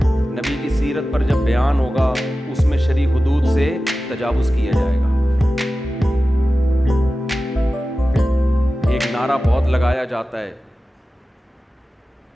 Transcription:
Already playing: C2 A3 C4 E4 G4 A#4 B4
0.00 C3 A3 G4, kick
0.04 A4
0.45 A1, clap
0.70 A1
1.13 B1
1.28 C2 C3 A3 E4 G4, kick
1.33 C5
1.96 D2 C3 A3 E4, kick
2.01 A4
2.17 clap
2.59 D2, kick
3.43 A3 C4 E4
3.47 A4
3.88 clap
4.30 B1
4.71 C2 C3 A3 E4 G4, kick
4.76 B4
5.39 C3 A3 G4, kick
5.44 B4
5.59 clap
5.84 C2
6.00 C2 C3 A3 G4, kick
6.04 B4
6.85 C3 A3 G4
6.90 B4
7.30 A1 G5, clap
7.55 A1 E5
7.73 D5
7.98 B1 C5
8.14 C2 C3 A3 C4 E4, kick
8.19 C5
8.82 D2 C3 A3 E4, kick
8.87 D5
9.02 clap
9.44 D2, kick

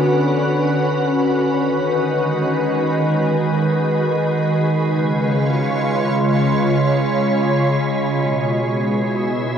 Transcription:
Already playing: D3 C#4 F#4 B4 B5
1.57 D#3
1.99 G#3
4.78 C#3
5.05 F4 C#5
8.00 B5
8.04 B2
8.87 E4
9.50 G#4

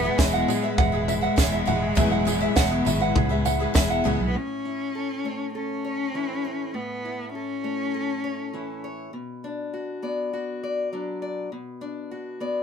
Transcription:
Already playing: E2 F#3 B3 E4 G#4 E5 F#5 B5
0.03 F#3 G#3 B3 E4 G#4
0.18 E1 E2 B2 F#3 G#3 B3 E4 E5, kick, snare, tambourine
0.33 F#5
0.48 F#3 G#3 B3 E4 G#4, floor tom, tambourine
0.62 F#3 G#3 B3 E4 E5
0.78 E1 G#3 F#5, kick, floor tom, tambourine
0.92 F#3 G#3 B3 E4 G#4
1.08 E5, floor tom, tambourine
1.21 F#3 G#3 B3 E4 F#5
1.36 E1 E2 B2 F#3 G#3 B3 E4 G#4, kick, snare, tambourine
1.52 E5
1.66 E1 F#3 G#3 B3 E4 F#5, floor tom, tambourine
1.82 G#4
1.95 E1 E2 B2 F#3 G#3 B3 E4 G#4 E5, kick, floor tom, tambourine
2.10 F#3 G#3 B3 E4 F#5
2.25 F#3 G#3 B3 E4 G#4, floor tom, tambourine
2.41 F#3 G#3 B3 E4 E5
2.56 E1 E2 B2 F#3 G#3 B3 E4 F#5, kick, snare, tambourine
2.71 G#4
2.85 G#1 F#3 G#3 B3 E4 E5, floor tom, tambourine
2.99 F#3 G#3 B3 E4 F#5
3.16 C#2 G#4, kick, floor tom
3.29 F#3 G#3 B3 E4 E5
3.45 F#5, floor tom, tambourine
3.59 F#3 G#3 B3 E4 G#4
3.74 E1 E2 B2 F#3 G#3 B3 E4 E5, kick, snare, tambourine
3.90 F#5
4.04 C#2 F#3 G#3 B3 E4 F#4 G#4, floor tom
4.21 B1
4.28 B3
4.34 A2 C#4
4.65 E4
4.95 A4
5.24 A3 C#5
5.55 C#4 A4
5.84 C#5
6.14 E3 E4
6.45 C#5
6.74 A2 B3
7.05 E4
7.34 C#4 A4
7.64 A3 C#5
7.94 A4
8.24 C#5
8.53 E3 E4
8.84 C#5
9.13 B2
9.44 D4
9.74 F#4
10.02 B3 D5
10.33 F#4
10.63 D5
10.93 F#3 D4
11.22 D5
11.52 B2
11.81 D4
12.11 F#4
12.40 B3 D5

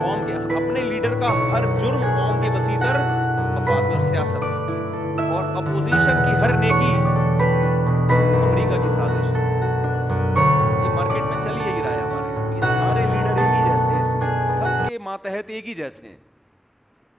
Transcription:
Already playing: D2 A2 B3 D4 E4 F#4 A4 F#5 A5
0.22 D4
0.49 E4 B4 B5
0.76 D4
1.03 A2
1.27 B1 C#5 C#6
1.51 F#2
1.76 A3
2.02 D4 G#4 G#5
2.29 E4
2.42 A4 A5
2.55 D4
2.81 E4 F#4 F#5
3.09 D4
3.37 F#2
3.67 G2 B4 B5
3.93 D3
4.18 A3
4.41 D4 D5 D6
4.68 E4
4.93 A4
5.18 E4 E5 E6
5.42 D4
5.66 D3
5.91 E2 F#5 F#6
6.17 B2
6.42 A3
6.69 D4 C#5 C#6
6.93 G4
7.05 D5 D6
7.16 A4
7.39 G4 B4 B5
7.62 D4
7.86 B2
8.09 B1 B4 B5
8.33 F#2
8.59 A3
8.82 D4
9.08 F#4
9.35 A4
9.62 F#4
9.84 D4
10.09 F#2
10.36 D2 C#5 C#6
10.59 A2
10.85 A3
11.10 C#4 D5 D6
11.34 F#4
11.60 A4
11.86 F#4
12.11 C#4
12.36 A2
12.61 B1 F#4 F#5
12.88 F#2
13.12 A3
13.37 B3 A4 A5
13.63 D4
13.93 B3
14.21 D4 G#4 G#5
14.49 B3
14.65 F#4 F#5
14.79 F#2

